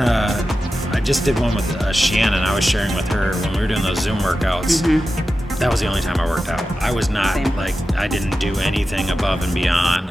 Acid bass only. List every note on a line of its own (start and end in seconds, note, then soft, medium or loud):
0.06 0.10 F3 medium
0.28 0.32 C4 medium
0.39 0.41 F4 medium
0.50 0.54 A3 loud
0.61 0.67 F3 medium
0.93 0.97 F3 medium
1.15 1.19 C4 medium
1.37 1.41 F#3 medium
1.48 1.54 F3 medium
1.70 1.73 D#3 medium
1.80 1.84 F3 medium
2.02 2.06 C4 medium
2.13 2.15 F4 medium
2.24 2.28 A3 loud
2.35 2.40 F3 medium
2.67 2.71 F3 medium
2.89 2.93 C4 medium
3.11 3.15 F#3 medium
3.22 3.27 F3 medium
3.43 3.47 D#3 loud
3.54 3.58 F3 medium
3.76 3.80 C4 medium
3.87 3.89 F4 medium
3.98 4.02 A3 loud
4.09 4.14 F3 medium
4.41 4.45 F3 medium
4.63 4.67 C4 medium
4.85 4.89 F#3 medium
4.96 5.01 F3 medium
5.17 5.21 D#3 loud
5.28 5.32 F3 medium
5.50 5.54 C4 medium
5.61 5.63 F4 medium
5.72 5.76 A3 loud
5.83 5.88 F3 medium
6.15 6.19 F3 medium
6.37 6.41 F3 loud
6.59 6.64 F3 medium
6.70 6.72 F3 loud
6.91 6.94 D#3 medium
7.02 7.06 F3 medium
7.24 7.28 C4 medium
7.35 7.37 F4 medium
7.46 7.49 A3 loud
7.56 7.62 F3 medium
7.89 7.93 F3 medium
8.11 8.15 C4 medium
8.33 8.36 F#3 medium
8.43 8.49 F3 medium
8.65 8.69 D#3 loud
8.76 8.80 F3 medium
8.98 9.02 C4 medium
9.09 9.11 F4 medium
9.20 9.23 A3 loud
9.30 9.36 F3 medium
9.63 9.67 F3 medium
9.85 9.89 C4 medium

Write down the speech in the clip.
Uh, I just did one with uh, Shannon. I was sharing with her when we were doing those Zoom workouts. That was the only time I worked out. I was not Mm-hmm. Same. like I didn't do anything above and beyond.